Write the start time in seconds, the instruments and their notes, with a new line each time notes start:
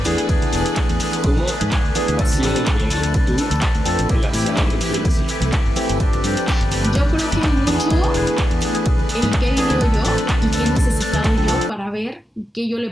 Already playing: string machine A3 B4
0.04 fingered electric bass E2, tine electric piano E3 B3 D4 G#4, clean electric guitar B3 D4 G#4, open hi-hat, tambourine, high conga, shaker
0.17 clean electric guitar D4 G#4, closed hi-hat, tambourine, shaker
0.28 fingered electric bass E2, tine electric piano E3 B3 D4 G#4, clean electric guitar B3 D4 G#4, kick, ride, tambourine, shaker
0.42 closed hi-hat, tambourine, low conga, shaker
0.52 fingered electric bass E1, clean electric guitar B3 D4 G#4, open hi-hat, tambourine, shaker
0.65 clean electric guitar D4 G#4, closed hi-hat, tambourine, shaker
0.76 clean electric guitar B3 D4 G#4, kick, clap, ride, tambourine, shaker
0.89 fingered electric bass E2, closed hi-hat, tambourine, shaker
0.99 clean electric guitar B3 D4 G#4, open hi-hat, tambourine, high conga, shaker
1.12 clean electric guitar D4 G#4, closed hi-hat, tambourine, shaker
1.23 fingered electric bass B1, clean electric guitar B3 D4 G#4, kick, ride, shaker
1.37 tambourine, high conga, low conga, shaker
1.47 clean electric guitar B3 D4 G#4, open hi-hat, tambourine, shaker
1.60 fingered electric bass G#2, clean electric guitar D4 G#4, closed hi-hat, tambourine, high conga, shaker
1.71 clean electric guitar B3 D4 G#4, kick, clap, ride, tambourine, shaker
1.85 fingered electric bass D2, shaker
1.94 tine electric piano E3 B3 D4 G#4, clean electric guitar B3 D4 G#4, muted fingered electric bass stroke, open hi-hat, tambourine, high conga, shaker
2.07 fingered electric bass D2, clean electric guitar D4 G#4, closed hi-hat, tambourine, shaker
2.18 tine electric piano F3 A4, clean electric guitar F3 C4 D4 A4, kick, ride, tambourine, shaker
2.32 closed hi-hat, tambourine, low conga, shaker
2.42 fingered electric bass A1, clean electric guitar F3 C4 D4 A4, clap, open hi-hat, tambourine, shaker
2.55 clean electric guitar C4 D4 A4, closed hi-hat, tambourine, shaker
2.66 clean electric guitar F3 C4 D4 A4, kick, clap, ride, tambourine, shaker
2.80 fingered electric bass D2, closed hi-hat, tambourine, shaker
2.90 clean electric guitar F3 C4 D4 A4, open hi-hat, tambourine, high conga, shaker
3.02 clean electric guitar C4 D4 A4, closed hi-hat, tambourine, shaker
3.13 fingered electric bass C2, clean electric guitar F3 D4 A4, kick, ride, tambourine, shaker
3.27 fingered electric bass D2, closed hi-hat, tambourine, high conga, shaker
3.37 clean electric guitar F3 C4 D4 A4, open hi-hat, tambourine, shaker
3.50 fingered electric bass D2, clean electric guitar C4 D4 A4, closed hi-hat, tambourine, high conga, shaker
3.61 clean electric guitar F3 C4 D4 A4, kick, clap, ride, tambourine, shaker
3.75 fingered electric bass D2, closed hi-hat, tambourine, shaker
3.85 fingered electric bass F2, clean electric guitar F3 C4 D4 A4, tine electric piano F3 C4 D4 A4, open hi-hat, tambourine, high conga, shaker
3.99 fingered electric bass A1, closed hi-hat, tambourine, shaker
4.09 fingered electric bass A1, tine electric piano E3 A3 G4, clean electric guitar E3 C4 E4 G4, string machine A3 B4, kick, ride, tambourine, shaker
4.22 closed hi-hat, tambourine, low conga, shaker
4.32 fingered electric bass A2, clean electric guitar E3 C4 E4 G4, open hi-hat, tambourine, shaker
4.46 clean electric guitar C4 E4 G4, closed hi-hat, tambourine, shaker
4.57 clean electric guitar E3 C4 E4 G4, kick, clap, ride, tambourine, shaker
4.70 fingered electric bass A1, closed hi-hat, tambourine, shaker
4.80 clean electric guitar E3 C4 E4 G4, open hi-hat, tambourine, high conga, shaker
4.94 clean electric guitar C4 E4 G4, closed hi-hat, tambourine, shaker
5.05 fingered electric bass E2, clean electric guitar E3 C4 E4 G4, kick, ride, tambourine, shaker
5.17 tambourine, high conga, low conga, shaker
5.28 clean electric guitar E3 C4 E4 G4, open hi-hat, tambourine, shaker
5.40 fingered electric bass C2, clean electric guitar E4 G4, closed hi-hat, tambourine, high conga, shaker
5.45 clean electric guitar C4
5.52 clean electric guitar E3 C4 E4 G4, kick, clap, ride, tambourine, shaker
5.66 fingered electric bass G1, shaker
5.76 clean electric guitar E3 C4 E4 G4, tine electric piano E3 A3 C4 G4, muted fingered electric bass stroke, open hi-hat, tambourine, high conga, shaker
5.89 fingered electric bass G1, closed hi-hat, tambourine, shaker
6.00 clean electric guitar F3 C4 D4 G4, tine electric piano C4 G4, kick, ride, tambourine, shaker
6.12 closed hi-hat, tambourine, low conga, shaker
6.23 fingered electric bass G2, clean electric guitar F3 C4 D4 G4, open hi-hat, tambourine, shaker
6.36 clean electric guitar C4 D4 G4, closed hi-hat, tambourine, shaker
6.47 clean electric guitar F3 C4 D4 G4, kick, clap, ride, tambourine, shaker
6.61 fingered electric bass G1, closed hi-hat, tambourine, shaker
6.71 clean electric guitar F3 C4 D4 G4, open hi-hat, tambourine, high conga, shaker
6.84 clean electric guitar C4 D4 G4, closed hi-hat, tambourine, shaker
6.95 fingered electric bass F1, clean electric guitar F3 C4 D4 G4, kick, ride, tambourine, shaker
7.08 fingered electric bass G1, tambourine, high conga, shaker
7.18 clean electric guitar F3 C4 D4 G4, open hi-hat, tambourine, shaker
7.31 fingered electric bass G1, clean electric guitar C4 D4 G4, closed hi-hat, tambourine, high conga, shaker
7.42 clean electric guitar F3 C4 D4 G4, kick, clap, ride, tambourine, shaker
7.56 fingered electric bass G1, shaker
7.65 fingered electric bass E2, tine electric piano E3 B3 D4 G#4, clean electric guitar B3 D4 G#4, open hi-hat, tambourine, high conga, shaker
7.79 clean electric guitar D4 G#4, closed hi-hat, tambourine, shaker
7.90 fingered electric bass E2, tine electric piano E3 B3 D4 G#4, clean electric guitar B3 D4 G#4, kick, ride, tambourine, shaker
8.04 closed hi-hat, tambourine, low conga, shaker
8.13 fingered electric bass E1, clean electric guitar B3 D4 G#4, open hi-hat, tambourine, shaker
8.27 clean electric guitar D4 G#4, closed hi-hat, tambourine, shaker
8.38 clean electric guitar B3 D4 G#4, kick, clap, ride, tambourine, shaker
8.50 fingered electric bass E2, closed hi-hat, tambourine, shaker
8.60 clean electric guitar B3 D4, open hi-hat, tambourine, high conga, shaker
8.65 clean electric guitar G#4
8.74 clean electric guitar D4 G#4, closed hi-hat, tambourine, shaker
8.85 fingered electric bass B1, clean electric guitar B3 D4 G#4, kick, ride, tambourine, shaker
8.98 tambourine, high conga, low conga, shaker
9.09 clean electric guitar B3 D4 G#4, open hi-hat, tambourine, shaker
9.22 fingered electric bass G#2, clean electric guitar D4 G#4, closed hi-hat, tambourine, high conga, shaker
9.33 clean electric guitar B3 D4 G#4, kick, clap, ride, tambourine, shaker
9.47 fingered electric bass D2, shaker
9.56 tine electric piano E3 B3 D4 G#4, clean electric guitar B3 D4 G#4, muted fingered electric bass stroke, open hi-hat, tambourine, high conga, shaker
9.70 fingered electric bass D2, clean electric guitar D4 G#4, closed hi-hat, tambourine, shaker
9.80 tine electric piano F3 C4 D4 A4, clean electric guitar F3 C4 D4 A4, kick, ride, tambourine, shaker
9.94 closed hi-hat, tambourine, low conga, shaker
10.04 fingered electric bass A1, clean electric guitar F3 C4 D4 A4, open hi-hat, tambourine, shaker
10.17 clean electric guitar C4 D4 A4, closed hi-hat, tambourine, shaker
10.28 clean electric guitar F3 C4 D4 A4, kick, clap, ride, tambourine, shaker
10.42 fingered electric bass D2, closed hi-hat, tambourine, shaker
10.52 clean electric guitar F3 C4 D4 A4, open hi-hat, tambourine, high conga, shaker
10.65 clean electric guitar C4 D4 A4, closed hi-hat, tambourine, shaker
10.75 fingered electric bass C2, clean electric guitar F3 C4 D4 A4, kick, ride, tambourine, shaker
10.89 fingered electric bass D2, tambourine, high conga, shaker
10.99 clean electric guitar F3 C4 D4 A4, open hi-hat, tambourine, shaker
11.12 fingered electric bass D2, clean electric guitar C4 D4 A4, closed hi-hat, tambourine, high conga, shaker
11.23 fingered electric bass D2, clean electric guitar F3 C4 D4 A4, kick, clap, ride, tambourine, shaker
11.36 fingered electric bass D2, tine electric piano F3 C4 D4 A4, closed hi-hat, tambourine, shaker
11.46 fingered electric bass C2, clean electric guitar F3 C4 D4 A4, tine electric piano F3 C4 D4 A4, open hi-hat, tambourine, high conga, shaker
11.61 closed hi-hat, tambourine, shaker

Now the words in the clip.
¿Cómo has ido definiendo tú el hacia dónde quieres ir? Yo creo que mucho el que he vivido yo y qué he necesitado yo para ver qué yo le